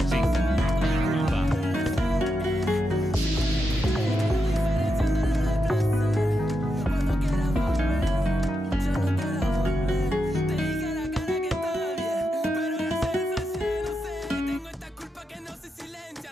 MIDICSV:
0, 0, Header, 1, 7, 480
1, 0, Start_track
1, 0, Tempo, 465116
1, 1319, Time_signature, 4, 2, 24, 8
1, 15059, End_track
2, 0, Start_track
2, 0, Title_t, "Nylon-string guitar"
2, 0, Program_c, 0, 24
2, 121, Note_on_c, 0, 64, 92
2, 304, Note_off_c, 0, 64, 0
2, 360, Note_on_c, 0, 63, 101
2, 543, Note_off_c, 0, 63, 0
2, 599, Note_on_c, 0, 64, 84
2, 782, Note_off_c, 0, 64, 0
2, 839, Note_on_c, 0, 63, 87
2, 1290, Note_off_c, 0, 63, 0
2, 1321, Note_on_c, 0, 61, 111
2, 1659, Note_off_c, 0, 61, 0
2, 1679, Note_on_c, 0, 61, 81
2, 1771, Note_off_c, 0, 61, 0
2, 1799, Note_on_c, 0, 63, 84
2, 1983, Note_off_c, 0, 63, 0
2, 2040, Note_on_c, 0, 64, 92
2, 2223, Note_off_c, 0, 64, 0
2, 2278, Note_on_c, 0, 66, 86
2, 2462, Note_off_c, 0, 66, 0
2, 2519, Note_on_c, 0, 66, 83
2, 2703, Note_off_c, 0, 66, 0
2, 2758, Note_on_c, 0, 68, 97
2, 2942, Note_off_c, 0, 68, 0
2, 3001, Note_on_c, 0, 66, 73
2, 3184, Note_off_c, 0, 66, 0
2, 3240, Note_on_c, 0, 63, 91
2, 3918, Note_off_c, 0, 63, 0
2, 3961, Note_on_c, 0, 66, 79
2, 4144, Note_off_c, 0, 66, 0
2, 4200, Note_on_c, 0, 64, 87
2, 4383, Note_off_c, 0, 64, 0
2, 4438, Note_on_c, 0, 66, 72
2, 4622, Note_off_c, 0, 66, 0
2, 4680, Note_on_c, 0, 64, 89
2, 5131, Note_off_c, 0, 64, 0
2, 5157, Note_on_c, 0, 63, 99
2, 5497, Note_off_c, 0, 63, 0
2, 5520, Note_on_c, 0, 63, 76
2, 5611, Note_off_c, 0, 63, 0
2, 5640, Note_on_c, 0, 64, 80
2, 5823, Note_off_c, 0, 64, 0
2, 5879, Note_on_c, 0, 66, 83
2, 6330, Note_off_c, 0, 66, 0
2, 6359, Note_on_c, 0, 68, 82
2, 7038, Note_off_c, 0, 68, 0
2, 7079, Note_on_c, 0, 61, 106
2, 7758, Note_off_c, 0, 61, 0
2, 7801, Note_on_c, 0, 64, 87
2, 7984, Note_off_c, 0, 64, 0
2, 8040, Note_on_c, 0, 63, 94
2, 8223, Note_off_c, 0, 63, 0
2, 8279, Note_on_c, 0, 64, 78
2, 8463, Note_off_c, 0, 64, 0
2, 8519, Note_on_c, 0, 63, 83
2, 8970, Note_off_c, 0, 63, 0
2, 9001, Note_on_c, 0, 61, 103
2, 9339, Note_off_c, 0, 61, 0
2, 9359, Note_on_c, 0, 61, 74
2, 9451, Note_off_c, 0, 61, 0
2, 9480, Note_on_c, 0, 63, 79
2, 9663, Note_off_c, 0, 63, 0
2, 9720, Note_on_c, 0, 64, 85
2, 9903, Note_off_c, 0, 64, 0
2, 9959, Note_on_c, 0, 66, 82
2, 10143, Note_off_c, 0, 66, 0
2, 10200, Note_on_c, 0, 66, 78
2, 10383, Note_off_c, 0, 66, 0
2, 10438, Note_on_c, 0, 68, 93
2, 10622, Note_off_c, 0, 68, 0
2, 10682, Note_on_c, 0, 66, 71
2, 10864, Note_off_c, 0, 66, 0
2, 10921, Note_on_c, 0, 63, 100
2, 11598, Note_off_c, 0, 63, 0
2, 11640, Note_on_c, 0, 66, 79
2, 11823, Note_off_c, 0, 66, 0
2, 11880, Note_on_c, 0, 64, 90
2, 12063, Note_off_c, 0, 64, 0
2, 12118, Note_on_c, 0, 66, 77
2, 12302, Note_off_c, 0, 66, 0
2, 12360, Note_on_c, 0, 64, 93
2, 12810, Note_off_c, 0, 64, 0
2, 12837, Note_on_c, 0, 63, 101
2, 13176, Note_off_c, 0, 63, 0
2, 13199, Note_on_c, 0, 63, 78
2, 13291, Note_off_c, 0, 63, 0
2, 13320, Note_on_c, 0, 64, 83
2, 13503, Note_off_c, 0, 64, 0
2, 13559, Note_on_c, 0, 66, 83
2, 14010, Note_off_c, 0, 66, 0
2, 14039, Note_on_c, 0, 68, 82
2, 14718, Note_off_c, 0, 68, 0
2, 14759, Note_on_c, 0, 61, 110
2, 15059, Note_off_c, 0, 61, 0
2, 15059, End_track
3, 0, Start_track
3, 0, Title_t, "Synth keys"
3, 0, Program_c, 1, 88
3, 0, Control_c, 1, 64, 127
3, 0, Note_on_c, 1, 42, 95
3, 0, Note_on_c, 1, 51, 85
3, 0, Note_on_c, 1, 54, 81
3, 117, Note_on_c, 1, 58, 91
3, 358, Note_on_c, 1, 61, 97
3, 599, Note_off_c, 1, 42, 0
3, 828, Note_off_c, 1, 54, 0
3, 839, Note_off_c, 1, 51, 0
3, 840, Note_on_c, 1, 54, 88
3, 1076, Note_on_c, 1, 51, 91
3, 1318, Note_off_c, 1, 58, 0
3, 1318, Note_on_c, 1, 42, 94
3, 1541, Note_off_c, 1, 51, 0
3, 1553, Note_on_c, 1, 51, 81
3, 1559, Note_off_c, 1, 61, 0
3, 1783, Note_off_c, 1, 54, 0
3, 1795, Note_on_c, 1, 54, 87
3, 2040, Note_on_c, 1, 58, 90
3, 2281, Note_on_c, 1, 61, 88
3, 2518, Note_off_c, 1, 42, 0
3, 2745, Note_off_c, 1, 54, 0
3, 2756, Note_off_c, 1, 51, 0
3, 2758, Note_on_c, 1, 54, 95
3, 2997, Note_on_c, 1, 51, 86
3, 3237, Note_on_c, 1, 44, 87
3, 3238, Note_off_c, 1, 51, 0
3, 3238, Note_off_c, 1, 54, 0
3, 3240, Note_off_c, 1, 58, 0
3, 3240, Note_off_c, 1, 61, 0
3, 3253, Control_c, 1, 64, 0
3, 3455, Control_c, 1, 64, 127
3, 3479, Note_on_c, 1, 47, 80
3, 3717, Note_on_c, 1, 51, 75
3, 3959, Note_on_c, 1, 56, 88
3, 4199, Note_on_c, 1, 59, 87
3, 4438, Note_off_c, 1, 44, 0
3, 4679, Note_off_c, 1, 47, 0
3, 4916, Note_on_c, 1, 47, 82
3, 4918, Note_off_c, 1, 51, 0
3, 5159, Note_off_c, 1, 56, 0
3, 5160, Note_on_c, 1, 44, 83
3, 5388, Note_off_c, 1, 47, 0
3, 5399, Note_off_c, 1, 59, 0
3, 5400, Note_on_c, 1, 47, 73
3, 5638, Note_on_c, 1, 51, 79
3, 5884, Note_on_c, 1, 56, 81
3, 6117, Note_on_c, 1, 59, 91
3, 6359, Note_off_c, 1, 44, 0
3, 6584, Note_off_c, 1, 51, 0
3, 6597, Note_on_c, 1, 51, 85
3, 6600, Note_off_c, 1, 47, 0
3, 6837, Note_on_c, 1, 47, 81
3, 7078, Note_off_c, 1, 47, 0
3, 7078, Note_off_c, 1, 51, 0
3, 7078, Note_off_c, 1, 59, 0
3, 7079, Note_on_c, 1, 42, 91
3, 7081, Note_off_c, 1, 56, 0
3, 7092, Control_c, 1, 64, 0
3, 7260, Control_c, 1, 64, 127
3, 7319, Note_on_c, 1, 51, 79
3, 7560, Note_on_c, 1, 54, 82
3, 7797, Note_on_c, 1, 58, 85
3, 8039, Note_on_c, 1, 61, 89
3, 8279, Note_off_c, 1, 42, 0
3, 8508, Note_off_c, 1, 54, 0
3, 8519, Note_off_c, 1, 51, 0
3, 8521, Note_on_c, 1, 54, 87
3, 8756, Note_on_c, 1, 51, 88
3, 8998, Note_off_c, 1, 58, 0
3, 8998, Note_on_c, 1, 42, 90
3, 9221, Note_off_c, 1, 51, 0
3, 9234, Note_on_c, 1, 51, 78
3, 9239, Note_off_c, 1, 61, 0
3, 9463, Note_off_c, 1, 54, 0
3, 9476, Note_on_c, 1, 54, 82
3, 9720, Note_on_c, 1, 58, 83
3, 9960, Note_on_c, 1, 61, 82
3, 10198, Note_off_c, 1, 42, 0
3, 10425, Note_off_c, 1, 54, 0
3, 10436, Note_off_c, 1, 51, 0
3, 10438, Note_on_c, 1, 54, 90
3, 10677, Note_on_c, 1, 51, 80
3, 10918, Note_off_c, 1, 51, 0
3, 10918, Note_off_c, 1, 54, 0
3, 10920, Note_off_c, 1, 58, 0
3, 10920, Note_off_c, 1, 61, 0
3, 10931, Control_c, 1, 64, 0
3, 11138, Control_c, 1, 64, 127
3, 14772, Control_c, 1, 64, 0
3, 15059, End_track
4, 0, Start_track
4, 0, Title_t, "Analog polysynth"
4, 0, Program_c, 2, 90
4, 599, Note_on_c, 2, 42, 84
4, 599, Note_on_c, 2, 46, 93
4, 599, Note_on_c, 2, 49, 99
4, 701, Note_off_c, 2, 42, 0
4, 701, Note_off_c, 2, 46, 0
4, 701, Note_off_c, 2, 49, 0
4, 839, Note_on_c, 2, 51, 120
4, 840, Note_on_c, 2, 42, 97
4, 840, Note_on_c, 2, 46, 103
4, 1295, Note_off_c, 2, 42, 0
4, 1295, Note_off_c, 2, 46, 0
4, 1295, Note_off_c, 2, 51, 0
4, 15059, End_track
5, 0, Start_track
5, 0, Title_t, "808-style bass"
5, 0, Program_c, 3, 38
5, 0, Note_on_c, 3, 30, 101
5, 215, Note_off_c, 3, 30, 0
5, 239, Note_on_c, 3, 34, 113
5, 479, Note_on_c, 3, 37, 103
5, 495, Note_off_c, 3, 34, 0
5, 593, Note_off_c, 3, 37, 0
5, 599, Note_on_c, 3, 30, 107
5, 1060, Note_off_c, 3, 30, 0
5, 1319, Note_on_c, 3, 30, 110
5, 1549, Note_off_c, 3, 30, 0
5, 1559, Note_on_c, 3, 42, 102
5, 1790, Note_off_c, 3, 42, 0
5, 2039, Note_on_c, 3, 30, 107
5, 2269, Note_off_c, 3, 30, 0
5, 3239, Note_on_c, 3, 32, 108
5, 3469, Note_off_c, 3, 32, 0
5, 3479, Note_on_c, 3, 32, 99
5, 3940, Note_off_c, 3, 32, 0
5, 3959, Note_on_c, 3, 35, 100
5, 4074, Note_off_c, 3, 35, 0
5, 4079, Note_on_c, 3, 44, 97
5, 4425, Note_off_c, 3, 44, 0
5, 4439, Note_on_c, 3, 32, 110
5, 4919, Note_on_c, 3, 44, 99
5, 4934, Note_off_c, 3, 32, 0
5, 5039, Note_on_c, 3, 32, 91
5, 5054, Note_off_c, 3, 44, 0
5, 5153, Note_off_c, 3, 32, 0
5, 5159, Note_on_c, 3, 32, 110
5, 5389, Note_off_c, 3, 32, 0
5, 5399, Note_on_c, 3, 32, 101
5, 5860, Note_off_c, 3, 32, 0
5, 5879, Note_on_c, 3, 44, 101
5, 6570, Note_off_c, 3, 44, 0
5, 7079, Note_on_c, 3, 30, 110
5, 7309, Note_off_c, 3, 30, 0
5, 7319, Note_on_c, 3, 30, 99
5, 7780, Note_off_c, 3, 30, 0
5, 7799, Note_on_c, 3, 30, 102
5, 7914, Note_off_c, 3, 30, 0
5, 7919, Note_on_c, 3, 34, 103
5, 8159, Note_on_c, 3, 37, 95
5, 8175, Note_off_c, 3, 34, 0
5, 8273, Note_off_c, 3, 37, 0
5, 8280, Note_on_c, 3, 30, 101
5, 8740, Note_off_c, 3, 30, 0
5, 8999, Note_on_c, 3, 30, 112
5, 9230, Note_off_c, 3, 30, 0
5, 9239, Note_on_c, 3, 42, 101
5, 9469, Note_off_c, 3, 42, 0
5, 9719, Note_on_c, 3, 30, 97
5, 10410, Note_off_c, 3, 30, 0
5, 15059, End_track
6, 0, Start_track
6, 0, Title_t, "Downlifter"
6, 0, Program_c, 4, 103
6, 3239, Note_on_c, 4, 60, 80
6, 7079, Note_off_c, 4, 60, 0
6, 15059, End_track
7, 0, Start_track
7, 0, Title_t, "Cajon"
7, 0, Note_on_c, 9, 38, 98
7, 103, Note_off_c, 9, 38, 0
7, 180, Note_on_c, 9, 38, 41
7, 239, Note_on_c, 9, 36, 91
7, 283, Note_off_c, 9, 38, 0
7, 299, Note_on_c, 9, 38, 27
7, 342, Note_off_c, 9, 36, 0
7, 359, Note_off_c, 9, 38, 0
7, 359, Note_on_c, 9, 38, 110
7, 463, Note_off_c, 9, 38, 0
7, 599, Note_on_c, 9, 36, 98
7, 702, Note_off_c, 9, 36, 0
7, 838, Note_on_c, 9, 38, 45
7, 941, Note_off_c, 9, 38, 0
7, 1079, Note_on_c, 9, 38, 29
7, 1139, Note_off_c, 9, 38, 0
7, 1139, Note_on_c, 9, 38, 35
7, 1199, Note_off_c, 9, 38, 0
7, 1199, Note_on_c, 9, 38, 41
7, 1259, Note_off_c, 9, 38, 0
7, 1259, Note_on_c, 9, 38, 47
7, 1319, Note_on_c, 9, 36, 115
7, 1363, Note_off_c, 9, 38, 0
7, 1422, Note_off_c, 9, 36, 0
7, 1559, Note_on_c, 9, 36, 90
7, 1663, Note_off_c, 9, 36, 0
7, 1796, Note_on_c, 9, 38, 41
7, 1899, Note_off_c, 9, 38, 0
7, 1920, Note_on_c, 9, 38, 96
7, 2023, Note_off_c, 9, 38, 0
7, 2039, Note_on_c, 9, 36, 100
7, 2142, Note_off_c, 9, 36, 0
7, 10920, Note_on_c, 9, 38, 46
7, 11023, Note_off_c, 9, 38, 0
7, 11396, Note_on_c, 9, 38, 43
7, 11499, Note_off_c, 9, 38, 0
7, 11520, Note_on_c, 9, 38, 91
7, 11623, Note_off_c, 9, 38, 0
7, 11636, Note_on_c, 9, 38, 45
7, 11739, Note_off_c, 9, 38, 0
7, 11879, Note_on_c, 9, 38, 110
7, 11982, Note_off_c, 9, 38, 0
7, 12120, Note_on_c, 9, 38, 45
7, 12223, Note_off_c, 9, 38, 0
7, 12358, Note_on_c, 9, 38, 40
7, 12461, Note_off_c, 9, 38, 0
7, 12595, Note_on_c, 9, 38, 47
7, 12698, Note_off_c, 9, 38, 0
7, 12840, Note_on_c, 9, 38, 48
7, 12943, Note_off_c, 9, 38, 0
7, 13316, Note_on_c, 9, 38, 44
7, 13419, Note_off_c, 9, 38, 0
7, 13440, Note_on_c, 9, 38, 92
7, 13543, Note_off_c, 9, 38, 0
7, 13556, Note_on_c, 9, 38, 45
7, 13659, Note_off_c, 9, 38, 0
7, 13799, Note_on_c, 9, 38, 110
7, 13902, Note_off_c, 9, 38, 0
7, 14040, Note_on_c, 9, 38, 43
7, 14143, Note_off_c, 9, 38, 0
7, 14278, Note_on_c, 9, 38, 44
7, 14381, Note_off_c, 9, 38, 0
7, 14760, Note_on_c, 9, 38, 46
7, 14863, Note_off_c, 9, 38, 0
7, 15059, End_track
0, 0, End_of_file